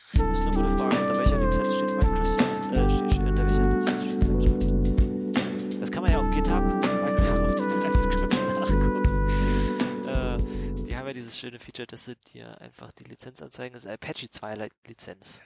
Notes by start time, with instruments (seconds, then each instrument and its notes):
0.14 sub bass D1, tine electric piano G3 C4 D4, kick, shaker
0.19 tine electric piano E4 A4, flugelhorn A4
0.41 shaker
0.50 tine electric piano G3 C4 D4, closed hi-hat, shaker
0.56 tine electric piano E4 A4, flugelhorn G4
0.78 shaker
0.90 flugelhorn D5, snare, clap, shaker
1.14 shaker
1.25 sub bass E1, tine electric piano G3 C4 D4, kick, closed hi-hat, shaker
1.30 tine electric piano E4 A4, flugelhorn C5
1.51 shaker
1.64 shaker
1.88 shaker
2.01 sub bass D1, flugelhorn A4, kick, closed hi-hat, shaker
2.25 shaker
2.38 snare, clap, shaker
2.62 shaker
2.71 tine electric piano G3 B3 D4, closed hi-hat, shaker
2.76 sub bass G1, flugelhorn G4, tine electric piano A4 F#5
3.12 sub bass G1, kick, shaker
3.16 flugelhorn F#4
3.36 shaker
3.47 tine electric piano G3 A3 D4, closed hi-hat, shaker
3.52 tine electric piano B3 F#4 A4
3.86 snare, clap, shaker
4.10 shaker
4.21 sub bass F#1, tine electric piano G3 B3 D4, kick, closed hi-hat, shaker
4.26 tine electric piano F#4 A4
4.34 tine electric piano B4
4.46 kick, shaker
4.61 sub bass F#1, shaker
4.85 shaker
4.97 kick, closed hi-hat, shaker
5.34 snare, clap, shaker
5.59 shaker
5.71 closed hi-hat, shaker
6.06 sub bass D1, tine electric piano G3 C4 D4, kick, shaker
6.11 tine electric piano E4 A4, flugelhorn A4
6.33 shaker
6.43 tine electric piano F#3 C4 D4, closed hi-hat, shaker
6.48 tine electric piano G3 E4 A4, flugelhorn G4
6.82 flugelhorn D5, snare, clap, shaker
7.07 shaker
7.19 sub bass E1, tine electric piano G3 C4 D4, kick, closed hi-hat, shaker
7.24 tine electric piano E4 G4
7.32 tine electric piano A4
7.57 flugelhorn B4, shaker
7.80 shaker
7.94 sub bass D1, kick, closed hi-hat, shaker
8.17 shaker
8.28 flugelhorn B4, shaker
8.32 flugelhorn C5, snare, clap
8.55 shaker
8.66 sub bass G1, tine electric piano G3 A3 D4, closed hi-hat, shaker
8.70 tine electric piano B3 F#4 A4, flugelhorn B4
9.04 sub bass G1, kick, shaker
9.29 shaker
9.40 tine electric piano G3 A#3 D4, closed hi-hat, shaker
9.45 tine electric piano B3 F#4 A4
9.66 shaker
9.79 snare, clap, shaker
10.03 shaker
10.15 sub bass F#1, tine electric piano G3 B3 D4, kick, closed hi-hat, shaker
10.20 tine electric piano F#4 G#4
10.28 tine electric piano A4
10.39 kick, shaker
10.53 sub bass F#1, shaker
10.77 shaker
10.89 kick, closed hi-hat, shaker
11.13 shaker
11.26 snare, clap, shaker
11.51 shaker
11.63 kick, closed hi-hat, shaker
11.88 shaker